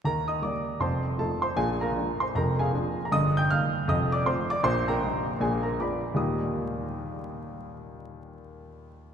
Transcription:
X:1
M:4/4
L:1/16
Q:"Swing" 1/4=157
K:Eb
V:1 name="Grand piano"
[Bb]2 [ee']2 [dd']4 [c=ac']4 [=Aa]2 [cc']2 | [Aa]2 [Bfb]4 [cc']2 [Bb]2 [Afa]4- [Afa] b | [ee']2 [gg']2 [ff']4 [ee']2 [dd']2 [cc']2 [dd']2 | [cc']2 [Bgb]6 [Aa]2 [Bb]2 [d_c'd']4 |
[E,,B,,G,B,EGe']16- | [E,,B,,G,B,EGe']16 |]
V:2 name="Grand piano" clef=bass
[E,,E,]4 [G,B,E]4 [F,,,F,,]4 [F,=A,E]4 | [B,,,B,,]4 [F,A,D]4 [F,,,F,,]4 [F,B,D]4 | [G,,,G,,]4 [E,B,E]4 [F,,,F,,]4 [F,=A,C]4 | [B,,,B,,]4 [G,B,E]4 [B,,,B,,]4 [A,_CF]4 |
z16 | z16 |]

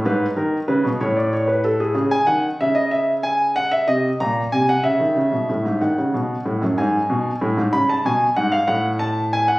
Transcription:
X:1
M:6/8
L:1/16
Q:3/8=62
K:C#phr
V:1 name="Grand piano"
B2 ^A2 B2 c d c B =A G | G g f2 e ^d e2 g2 f e | _e2 ^a2 g _g =e6 | f6 g6 |
b a g2 f ^e f2 a2 g f |]
V:2 name="Grand piano" clef=bass
G,,2 ^D,2 C, B,, A,,6 | C,2 ^D,2 C,8 | =C,2 ^A,,2 C,2 ^C, ^D, C, B,, =A,, G,, | ^D, C, B,,2 A,, F,, G,,2 B,,2 A,, G,, |
C,2 B,,2 G,,2 A,,6 |]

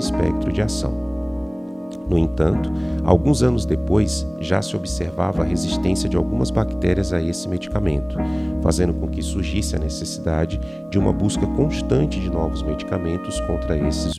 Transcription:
X:1
M:4/4
L:1/16
Q:"Swing 16ths" 1/4=85
K:B
V:1 name="French horn section"
[B,,Acd]12- [B,,Acd]2 [CBcd]2- | [CBcd]16 | [B,,Ac]12- [B,,Ac]2 [CBc]2- | [CBc]16 |
[B,,Acd]12- [B,,Acd]2 [CBc]2 |]
V:2 name="Tine electric piano"
[DG] z12 z3 | z16 | z16 | z16 |
z16 |]
V:3 name="Tine electric piano"
[F,A,C=D^D]6 z8 [D,E,G,B,D]2- | [D,E,G,B,D]4 z8 z2 [E,G,B,D]2 | [F,A,CD]6 z8 [E,G,B,D]2- | [E,G,B,D]4 z8 z2 [E,G,B,C]2 |
[F,A,CD]6 z8 [E,G,B,D]2 |]
V:4 name="Sub bass" clef=bass
B,,,8 z3 A,,, B,,,2 C,,2 | C,,8 z3 B,,, z2 A,,, z | B,,,8 z3 A,,, B,,,2 C,,2 | C,,8 z3 B,,, z2 A,,, z |
B,,,8 z3 A,,, B,,,2 C,,2 |]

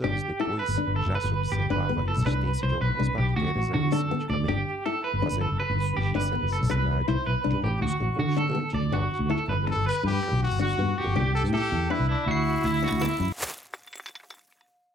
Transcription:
X:1
M:12/8
L:1/16
Q:3/8=108
K:G
V:1 name="Clean electric guitar"
G4 A2 B4 A2 B4 G2 B4 A2 | B4 c2 B4 G2 F4 F2 A4 d2 | G4 A2 B4 A2 B4 G2 B4 A2 | B4 c2 B4 G2 F4 F2 A4 d2 |
F4 A2 B2 z2 B4 z4 F4 F2 | G4 A4 B2 E2 F4 E2 F2 E4 |]
V:2 name="Trumpet"
z24 | z24 | z24 | z24 |
z8 A2 B2 G4 F2 F4 G2- | G2 A2 G4 E2 D2 E8- E2 z2 |]
V:3 name="Nylon-string guitar"
D4 E4 D4 z6 D2 B,4 | D4 z4 D4 z6 D2 B,4 | D4 E4 D4 z6 D2 B,4 | z4 E4 D4 z6 D2 B,4 |
D4 E4 D4 z6 D2 B,4 | D4 E4 D4 z6 D2 B,4 |]
V:4 name="Fingered electric bass" clef=bass
G,,,2 z4 z G,,, z G,,,2 F,,, z G,,,3 G,,,2 G,,,3 F,,,2 B,,, | C,,4 C,, z B,,, z C,, z B,,,2 D,, z A,,, z D,6 D,,2 | G,,,2 z4 z G,,, z G,,,2 F,,, z G,,,3 G,,,2 G,,,3 F,,,2 B,,, | C,,4 C,, z B,,, z C,, z A,,,2 D,, z A,,, z D,6 D,,2 |
G,,,2 z D,,2 z G,,,3 G,,,2 z G,,2 z B,,,2 G,,,3 G,,2 z G,,, | C,,3 A,,2 z E,,2 z C,,2 z D,,4 D,,3 D,,2 z F,, z |]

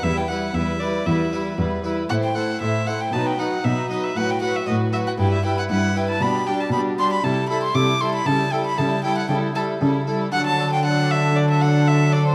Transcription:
X:1
M:4/4
L:1/16
Q:1/4=116
K:Em
V:1 name="Violin"
e g f2 e2 d2 e4 z4 | f g f2 e2 f g a g f2 e2 ^d e | f g f e ^d2 e f g e g f f2 g a | [K:Ador] b2 g a b2 c' b a2 b c' d'2 c' b |
a2 g b a2 g f g2 a2 z4 | f a2 g f2 e2 d e f2 e2 d c |]
V:2 name="Violin section"
B2 B2 B2 B2 B2 B2 B2 B2 | c2 c2 c2 c2 B2 B2 B2 B2 | B2 B2 B2 B2 B2 B2 B2 B2 | [K:Ador] G2 G2 G2 G2 A2 A2 A2 A2 |
A2 A2 A2 A2 A2 A2 A2 A2 | A4 A4 A8 |]
V:3 name="Harpsichord"
z2 [EB]4 [EB]2 z2 [EB]4 [EB]2 | z2 [A,Ec]4 [A,Ec]2 z2 [^DB]4 [DB]2 | z2 [FB]4 [FB]2 z2 [EB]4 [EB]2 | [K:Ador] z2 [DG]4 [DG]2 z2 [EA]4 [EA]2 |
z2 [EA]4 [EA]2 z2 [EA]4 [EA]2 | z2 [DA]4 [DA]2 z2 [DA]4 [DA]2 |]
V:4 name="Harpsichord" clef=bass
E,,4 E,,4 E,,4 E,,4 | A,,4 A,,4 B,,4 B,,4 | A,,4 A,,4 G,,4 G,,4 | [K:Ador] B,,4 B,,4 C,4 C,4 |
^C,4 C,4 C,4 C,4 | D,16 |]
V:5 name="Violin section"
E2 E2 E2 E2 E2 E2 E2 E2 | E2 E2 E2 E2 ^D2 D2 D2 D2 | F2 F2 F2 F2 E2 E2 E2 E2 | [K:Ador] D2 D2 D2 D2 E2 E2 E2 E2 |
E2 E2 E2 E2 E2 E2 E2 E2 | D4 D4 D8 |]
V:6 name="Viola section" clef=bass
G,2 G,2 G,2 G,2 G,2 G,2 G,2 G,2 | A,2 A,2 A,2 A,2 F,2 F,2 F,2 F,2 | F,2 F,2 F,2 F,2 G,2 G,2 G,2 G,2 | [K:Ador] G,2 G,2 G,2 G,2 G,2 G,2 G,2 G,2 |
G,2 G,2 G,2 G,2 G,2 G,2 G,2 G,2 | F,4 F,4 F,8 |]
V:7 name="Cello section" clef=bass
E,,4 E,,4 E,,4 E,,4 | A,,4 A,,4 B,,4 B,,4 | A,,4 A,,4 G,,4 G,,4 | [K:Ador] B,,4 B,,4 C,4 C,4 |
^C,4 C,4 C,4 C,4 | D,16 |]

